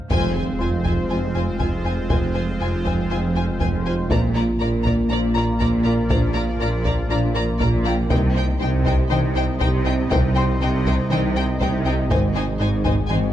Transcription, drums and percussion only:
0.11 taiko medium
0.86 taiko medium
1.60 taiko medium
2.10 taiko medium
2.85 taiko medium
3.61 taiko medium
4.11 taiko medium
4.85 taiko medium
5.60 taiko medium
6.10 taiko medium
6.85 taiko medium
7.60 taiko medium
8.10 taiko loud
8.86 taiko medium
9.11 taiko mid soft
9.61 taiko medium
10.12 taiko loud
10.86 taiko medium
11.12 taiko mid medium
11.61 taiko medium
12.11 taiko loud
12.85 taiko medium
13.10 taiko mid medium

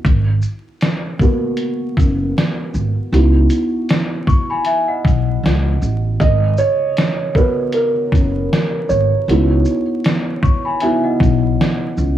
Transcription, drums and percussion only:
0.05 kick loud
0.05 closed hi-hat medium
0.42 shaker soft
0.81 snare loud
0.81 closed hi-hat medium
1.19 kick medium
1.19 shaker soft
1.57 closed hi-hat medium
1.97 kick medium
1.97 closed hi-hat soft
1.97 shaker soft
2.38 snare loud
2.38 closed hi-hat soft
2.74 shaker soft
3.14 closed hi-hat medium
3.50 closed hi-hat soft
3.50 shaker soft
3.89 snare loud
3.89 closed hi-hat medium
4.27 kick medium
4.27 shaker soft
4.65 closed hi-hat medium
5.05 kick medium
5.05 closed hi-hat soft
5.05 shaker soft
5.46 snare loud
5.46 closed hi-hat soft
5.82 shaker soft
6.20 kick loud
6.20 closed hi-hat medium
6.57 shaker soft
6.97 snare loud
6.97 closed hi-hat medium
7.35 kick medium
7.35 shaker soft
7.73 closed hi-hat medium
8.12 kick medium
8.12 closed hi-hat soft
8.12 shaker soft
8.53 snare loud
8.53 closed hi-hat soft
8.90 shaker soft
9.29 closed hi-hat medium
9.65 shaker soft
10.04 snare loud
10.04 closed hi-hat medium
10.43 kick medium
10.43 shaker soft
10.80 closed hi-hat medium
11.20 kick medium
11.20 closed hi-hat soft
11.20 shaker soft
11.61 snare loud
11.61 closed hi-hat soft
11.98 shaker soft

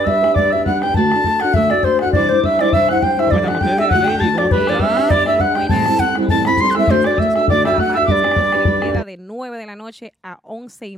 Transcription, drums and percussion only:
0.07 bodhran medium
0.24 bodhran medium
0.36 bodhran medium
0.59 bodhran soft
0.66 bodhran medium
0.82 bodhran soft
0.89 bodhran soft
0.94 bodhran medium
1.12 bodhran medium
1.24 bodhran medium
1.40 bodhran soft
1.54 bodhran medium
1.70 bodhran medium
1.78 bodhran soft
1.83 bodhran medium
1.99 bodhran medium
2.06 bodhran soft
2.13 bodhran medium
2.44 bodhran medium
2.59 bodhran medium
2.73 bodhran medium
2.89 bodhran medium
2.96 bodhran soft
3.03 bodhran medium
3.19 bodhran soft
3.27 bodhran soft
3.32 bodhran medium
3.48 bodhran medium
3.55 bodhran soft
3.61 bodhran medium
3.79 bodhran medium
3.91 bodhran medium
4.08 bodhran medium
4.14 bodhran soft
4.21 bodhran medium
4.38 bodhran medium
4.45 bodhran soft
4.51 bodhran medium
4.67 bodhran medium
4.80 bodhran medium
4.97 bodhran medium
5.10 bodhran medium
5.26 bodhran medium
5.33 bodhran soft
5.40 bodhran medium
5.55 bodhran soft
5.62 bodhran soft
5.69 bodhran medium
5.86 bodhran medium
5.99 bodhran medium
6.15 bodhran soft
6.28 bodhran medium
6.45 bodhran medium
6.52 bodhran soft
6.57 bodhran medium
6.75 bodhran medium
6.88 bodhran medium
7.04 bodhran medium
7.18 bodhran medium
7.36 bodhran soft
7.48 bodhran medium
7.65 bodhran medium
7.72 bodhran soft
7.78 bodhran medium
7.94 bodhran soft
8.02 bodhran soft
8.08 bodhran medium
8.24 bodhran medium
8.31 bodhran medium
8.36 bodhran medium
8.52 bodhran medium
8.65 bodhran medium
8.82 bodhran medium
8.89 bodhran soft
8.95 bodhran medium

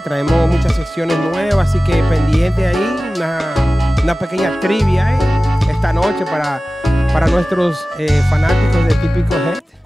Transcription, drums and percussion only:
0.28 closed hi-hat medium
0.52 closed hi-hat soft
0.69 kick medium
0.69 cross-stick loud
0.69 closed hi-hat medium
1.10 cross-stick medium
1.10 closed hi-hat medium
1.34 closed hi-hat medium
1.51 closed hi-hat medium
1.92 closed hi-hat medium
2.16 closed hi-hat soft
2.33 kick loud
2.33 cross-stick loud
2.33 closed hi-hat medium
2.74 closed hi-hat medium
2.97 closed hi-hat soft
3.15 closed hi-hat medium
3.40 cross-stick medium
3.56 closed hi-hat medium
3.80 closed hi-hat soft
3.97 kick medium
3.97 cross-stick loud
3.97 closed hi-hat medium
4.38 closed hi-hat medium
4.62 closed hi-hat medium
4.79 closed hi-hat medium
5.20 closed hi-hat medium
5.44 closed hi-hat soft
5.61 kick loud
5.61 cross-stick loud
5.61 closed hi-hat medium
6.02 cross-stick medium
6.02 closed hi-hat medium
6.26 closed hi-hat soft
6.44 closed hi-hat medium
6.85 closed hi-hat medium
7.09 closed hi-hat soft
7.26 kick medium
7.26 snare medium
8.08 closed hi-hat medium
8.08 crash loud
8.49 closed hi-hat medium
8.72 closed hi-hat medium
8.90 kick loud
8.90 cross-stick loud
8.90 closed hi-hat loud
9.31 closed hi-hat medium
9.55 closed hi-hat soft

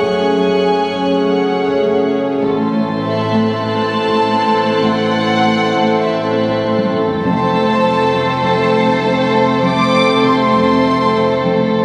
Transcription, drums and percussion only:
0.03 taiko medium
0.48 taiko medium
0.93 taiko medium
1.23 taiko medium
1.68 taiko medium
2.43 taiko medium
2.88 taiko medium
3.33 taiko medium
3.63 taiko medium
4.08 taiko medium
4.83 taiko medium
5.28 taiko medium
5.74 taiko medium
6.03 taiko medium
6.49 taiko medium
6.64 taiko low-mid medium
6.78 taiko high medium
6.93 taiko low-mid medium
7.08 taiko low loud
7.23 taiko medium
7.68 taiko medium
8.13 taiko medium
8.43 taiko medium
8.88 taiko medium
9.63 taiko medium
10.08 taiko medium
10.23 taiko mid medium
10.38 taiko mid soft
10.54 taiko medium
10.84 taiko medium
11.14 taiko mid medium
11.29 taiko medium
11.44 taiko mid soft
11.58 taiko mid soft

